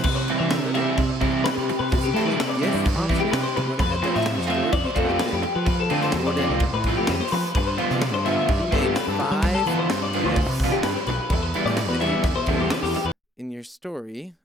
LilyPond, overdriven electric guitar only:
\new Staff \with { instrumentName = "Overdriven electric guitar" } { \time 4/4 \key c \major \tempo 4 = 128 r8 <e g c' e'>8 r8 <e g c' e'>8 r8 <e g c' e'>8 r4 | r8 <e g c' e'>8 r8 <e g c' e'>8 r8 <e g c' e'>8 r4 | r8 <f a c' f'>8 r8 <f a c' f'>8 r8 <f a c' f'>8 r4 | r8 <f a c' f'>8 r8 <f a c' f'>8 r8 <f a c' f'>8 r4 |
r8 <d f b f'>8 r8 <d f b f'>8 r8 <d f b f'>8 r4 | r8 <d f b f'>8 r8 <d f b f'>8 r8 <d f b f'>8 r4 | r8 <e g b e'>8 r8 <e g b e'>8 r8 <e g b e'>8 r4 | }